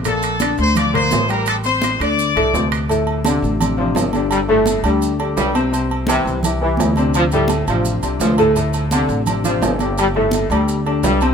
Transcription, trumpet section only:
\new Staff \with { instrumentName = "Trumpet section" } { \time 4/4 \key d \minor \tempo 4 = 170 <a' a''>4. <c'' c'''>8 <d'' d'''>8 <c'' c'''>4 <bes' bes''>8 | <a' a''>8 <c'' c'''>4 <d'' d'''>2 r8 | r1 | r1 |
r1 | r1 | r1 | r1 | }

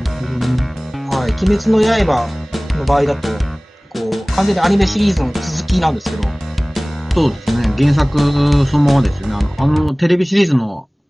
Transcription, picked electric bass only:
\new Staff \with { instrumentName = "Picked electric bass" } { \clef bass \time 4/4 \key ees \minor \tempo 4 = 170 ees,8 ees,8 ees,8 ees,8 ees,8 des8 ees,8 ees,8 | ees,8 ees,8 ees,8 ees,8 ees,4 ees,8 ees,8 | ees,8 ees,8 ees,8 ees,8 r2 | ees,4 ees,8 aes,8 ees,8 ees,8 ees,8 ees,8 |
ees,4 ees,8 ees,8 ees,8 ees,8 ees,4 | ges,,4 ges,,8 ces,8 ges,,8 ges,,8 ges,,8 ges,,8 | ges,,4 ges,,8 ges,,8 ges,,8 ges,,8 ges,,4 | }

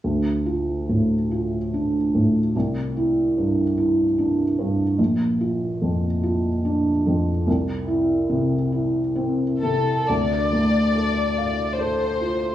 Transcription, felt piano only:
\new Staff \with { instrumentName = "Felt piano" } { \time 3/4 \key d \minor \tempo 4 = 72 d,8 f'8 a,8 f'8 d'8 a,8 | c,8 e'8 g,8 e'8 d'8 g,8 | bes,,8 f'8 f,8 f'8 d'8 f,8 | c,8 e'8 c8 e'8 c'8 c8 |
d,8 a8 a'8 f''8 a'8 f'8 | }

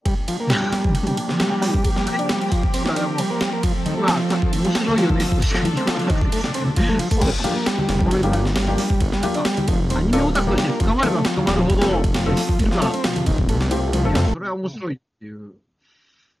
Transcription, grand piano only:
\new Staff \with { instrumentName = "Grand piano" } { \time 4/4 \key g \minor \tempo 4 = 134 r1 | r1 | r1 | r1 |
r8 <bes d' f' g'>16 r4. <bes d' f' g'>16 <bes d' f' g'>16 r8 <bes d' f' g'>16 r8 | r8 <bes d' f' g'>16 r4. r16 <bes d' f' a'>16 r8 <bes d' f' g'>16 <bes d' f' g'>16 r16 | r8 <a c' f' a'>16 r4. <a c' f' a'>16 <a c' f' a'>16 r8 <a c' f' a'>16 r8 | r8 <a c' f' a'>16 r4. r16 <a c' f' g'>8. <a c' f' a'>16 <a c' f' a'>16 r16 | }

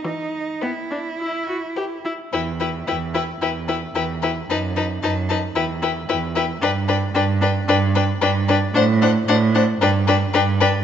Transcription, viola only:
\new Staff \with { instrumentName = "Viola" } { \time 4/4 \key e \minor \tempo 4 = 112 e4 b8 d'8 e'8 fis'8 g'8 e'8 | e'8 e'8 e'8 e'8 e'8 e'8 e'8 e'8 | dis'8 dis'8 dis'8 dis'8 e'8 e'8 e'8 e'8 | d'8 d'8 d'8 d'8 d'8 d'8 d'8 d'8 |
d'8 d'8 d'8 d'8 d'8 d'8 d'8 d'8 | }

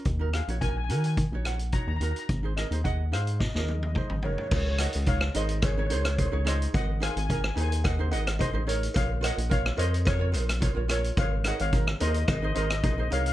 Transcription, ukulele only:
\new Staff \with { instrumentName = "Ukulele" } { \time 4/4 \key des \major \tempo 4 = 108 r16 <ees' ges' bes'>16 <ees' ges' aes'>16 <ees' ges' des''>16 <ees' ges' bes'>16 r16 <ees' ges' bes'>8 r16 <ees' ges' des''>8 r16 <ees' ges' des''>16 r16 <ees' ges' bes'>8 | r16 <ees' aes' c''>16 <ees' aes' bes'>16 <ees' aes' c''>16 <ees' aes' ees''>16 r16 <ees' aes' c''>8 r16 <ees' aes' bes'>8 r16 <ees' aes' c''>16 r16 <ees' aes' bes'>8 | r8 <ees' aes' des''>16 r16 <ees' aes' des''>16 r16 <ees' aes' ees''>8 r16 <ees' aes' des''>16 <ees' aes' c''>16 r16 <ees' aes' c''>16 <ees' aes' des''>16 <ees' aes' des''>8 | r8 <ees' aes' c''>16 r16 <ees' aes' bes'>16 r16 <ees' aes' c''>8 r16 <ees' aes' c''>16 <ees' aes' ees''>16 r16 <ees' aes' c''>16 <ees' aes' c''>16 <ees' aes' bes'>8 |
r8 <f' bes' des''>16 r16 <f' bes' des''>16 r16 <f' bes' des''>8 r16 <f' bes' des''>16 <f' bes' c''>16 r16 <f' bes' des''>16 <f' bes' des''>16 <f' bes' des''>8 | r8 <ees' aes' des''>16 r16 <ees' aes' bes'>16 r16 <ees' aes' bes'>8 r16 <ees' aes' c''>16 <ees' aes' bes'>16 r16 <ees' aes' c''>16 <ees' aes' c''>16 <ees' aes' bes'>8 | }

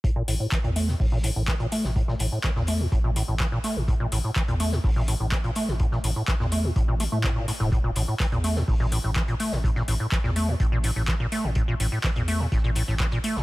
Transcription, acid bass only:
\new Staff \with { instrumentName = "Acid bass" } { \clef bass \time 4/4 \key c \mixolydian \tempo 4 = 125 a,16 bes,16 a,16 a,16 e16 bes,16 a16 a,16 a,16 bes,16 a,16 a,16 e16 bes,16 a16 a,16 | a,16 bes,16 a,16 a,16 e16 bes,16 a16 a,16 a,16 bes,16 a,16 a,16 e16 bes,16 a16 a,16 | a,16 bes,16 a,16 a,16 e16 bes,16 a16 a,16 a,16 bes,16 a,16 a,16 e16 bes,16 a16 a,16 | a,16 bes,16 a,16 a,16 e16 bes,16 a16 a,16 a,16 bes,16 a16 a16 a,16 bes,16 a,16 a,16 |
a,16 bes,16 a,16 a,16 e16 bes,16 a16 a,16 a,16 bes,16 a,16 a,16 e16 bes,16 a16 a,16 | a,16 bes,16 a,16 a,16 e16 bes,16 a16 a,16 a,16 bes,16 a,16 a,16 e16 bes,16 a16 a,16 | a,16 bes,16 a,16 a,16 e16 bes,16 a16 a,16 a,16 bes,16 a,16 a,16 e16 bes,16 a16 a,16 | }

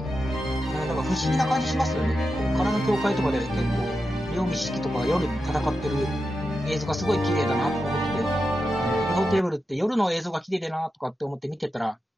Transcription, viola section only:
\new Staff \with { instrumentName = "Viola section" } { \time 3/4 \key c \dorian \tempo 4 = 155 << { r8 ees'4 ees'4 ees'8 | ees'8 ees'4 ees'4 ees'8 | \key g \minor r8 ees'4 ees'4 ees'8 | d'8 d'4 d'4 d'8 |
ees'2 ees'4 | d'4 d'4 d'8 r8 | r8 f'4 ees'8 d'4 | d'4 a'2 | } \\ { r8 g4 g4 g8 | c'8 c'4 c'4 c'8 | r8 c'4 c'4 c'8 | g8 g4 g4 g8 |
g2 ees8 f8 | g4 g4 a8 r8 | r2. | r2. | } >> }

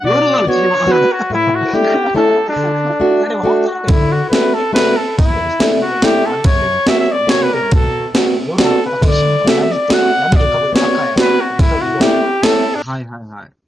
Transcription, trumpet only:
\new Staff \with { instrumentName = "Trumpet" } { \time 3/4 \key d \major \tempo 4 = 141 d''4 cis''4 b'8 fis'8 | e'8 fis'8 g'4 a'8. d'16~ | d'2~ d'8 fis'8 | e'8 fis'8 b'8 a'8 b'8 a'8 |
e'4. fis'8 g'8 a'8 | cis''4 e''16 e''16 d''8 cis''16 b'16 ais'8 | a'4 r4 a'8 b'8 | d''4 e''16 e''16 d''8 fis''4 |
d''4 cis''4 b'8 fis'8 | e'8 fis'8 g'4 a'8. d'16 | }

